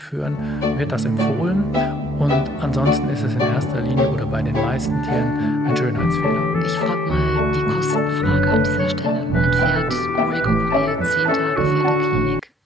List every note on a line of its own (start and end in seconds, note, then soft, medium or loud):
0.23 1.28 D3 soft
0.23 1.47 A3 soft
0.23 1.45 F#4 soft
0.29 1.47 A4 soft
0.34 0.82 D2 soft
0.62 0.71 A3 soft
0.62 0.70 F#4 soft
0.62 0.70 D5 soft
0.90 1.38 A2 soft
1.19 1.27 A3 soft
1.19 1.28 F#4 soft
1.19 1.27 D5 soft
1.29 2.39 D3 soft
1.34 2.53 B3 soft
1.38 2.56 E4 soft
1.43 1.93 D2 soft
1.43 2.58 G4 soft
1.74 1.83 B3 soft
1.74 1.83 G4 soft
1.74 1.82 E5 soft
2.03 2.49 D2 soft
2.29 2.37 B3 soft
2.29 2.38 G4 soft
2.29 2.38 E5 soft
2.40 3.50 D3 soft
2.45 3.54 A3 soft
2.49 3.67 D4 soft
2.54 3.04 D2 soft
2.54 3.69 F#4 soft
2.86 2.94 A3 soft
2.86 2.94 F#4 soft
2.86 2.94 D5 soft
3.13 3.60 A2 soft
3.41 3.49 A3 soft
3.41 3.49 F#4 soft
3.41 3.49 D5 soft
3.51 4.78 D3 soft
3.55 7.45 A3 soft
3.60 4.82 C#4 soft
3.65 4.84 G4 soft
3.69 4.16 D2 medium
3.97 4.05 A3 soft
3.97 4.06 G4 soft
3.97 4.06 C#5 soft
4.25 4.74 D2 soft
4.54 4.62 A3 soft
4.54 4.68 E4 soft
4.54 4.63 G4 soft
4.54 4.64 C#5 soft
4.84 5.29 D2 soft
4.84 5.30 D2 soft
4.84 6.01 D3 soft
4.84 5.68 D4 medium
5.03 5.78 D4 soft
5.12 5.34 A3 soft
5.12 5.34 D5 soft
5.12 5.34 F#5 soft
5.22 5.59 F#4 soft
5.41 5.86 A2 soft
5.41 6.35 A4 soft
5.60 6.01 F#4 soft
5.68 5.91 A3 soft
5.68 5.82 F#4 medium
5.68 5.91 D5 soft
5.68 5.91 F#5 soft
5.80 6.01 D4 soft
5.98 6.43 E1 soft
5.98 6.43 E2 soft
5.98 7.13 E3 soft
5.98 6.56 G4 medium
6.17 6.54 C#4 soft
6.25 6.47 A3 soft
6.25 6.47 C#5 soft
6.25 6.47 A5 soft
6.36 6.72 A4 soft
6.54 6.99 E2 soft
6.54 6.91 C#4 soft
6.54 6.83 A4 medium
6.73 7.48 A4 soft
6.81 7.03 A3 soft
6.81 7.09 G4 medium
6.81 7.03 C#5 soft
6.81 7.03 A5 soft
6.93 7.13 C#4 soft
7.10 7.55 D2 medium
7.10 7.55 D2 soft
7.10 8.26 D3 soft
7.10 7.97 F#4 medium
7.30 7.66 D4 soft
7.38 7.60 A3 soft
7.38 7.60 D5 soft
7.38 7.60 A5 soft
7.49 7.85 A4 soft
7.67 8.12 A2 soft
7.67 8.04 D4 soft
7.86 8.77 A4 soft
7.94 8.16 A3 soft
7.94 8.25 A4 medium
7.94 8.16 D5 soft
7.94 8.16 A5 soft
8.05 8.59 D4 soft
8.23 8.67 F#1 medium
8.23 9.37 F#2 soft
8.23 8.67 F#2 medium
8.23 8.78 B4 medium
8.41 9.14 A3 soft
8.51 8.72 A3 soft
8.51 8.72 D5 soft
8.51 8.72 A5 soft
8.60 8.96 D4 soft
8.78 9.23 F#2 soft
8.78 9.37 A4 soft
8.78 8.91 C#5 medium
8.97 9.37 D4 soft
9.07 9.28 A3 soft
9.07 9.28 D5 soft
9.07 9.28 A5 soft
9.15 9.37 A3 soft
9.34 9.79 E1 medium
9.34 10.48 E2 soft
9.34 9.79 E2 medium
9.34 9.77 B4 medium
9.53 10.26 B3 soft
9.63 9.84 B3 soft
9.63 9.84 E5 soft
9.63 9.84 G5 soft
9.72 10.08 E4 soft
9.72 9.89 A4 medium
9.90 10.34 B2 medium
9.90 10.33 G4 medium
9.90 11.59 G4 soft
10.09 10.81 E4 soft
10.18 10.39 B3 soft
10.18 10.39 E5 soft
10.18 10.39 G5 soft
10.28 10.48 B3 soft
10.32 10.45 B4 medium
10.45 10.90 A1 medium
10.45 10.89 A2 medium
10.45 11.59 A2 soft
10.45 10.86 G4 medium
10.64 11.37 C#4 soft
10.74 10.94 C#4 soft
10.74 10.94 E5 soft
10.74 10.94 A5 soft
10.83 11.19 E4 soft
10.87 10.93 A4 medium
11.00 11.45 E2 medium
11.00 11.94 A4 soft
11.00 11.27 B4 medium
11.20 11.59 E4 soft
11.28 11.49 C#4 soft
11.28 11.58 A4 medium
11.28 11.49 E5 soft
11.28 11.49 A5 soft
11.38 11.59 C#4 soft
11.56 12.02 D2 medium
11.56 12.17 D3 soft
11.56 12.02 D3 medium
11.56 12.39 F#4 medium
11.76 12.17 D4 soft
11.84 12.07 D4 soft
11.84 12.06 F#5 soft
11.84 12.06 A5 soft
11.95 12.17 F#4 soft
11.95 12.39 A4 soft
12.14 12.39 A1 medium
12.14 12.39 A2 soft
12.34 12.39 C#4 soft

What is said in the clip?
führen, wird das empfohlen. Und ansonsten ist es in erster Linie oder bei den meisten Tieren ein Schönheitsfehler. Ich frage mal die Kostenfrage an dieser Stelle. Ein Pferd, Kolik operiert, zehn Tage Pferdeklinik,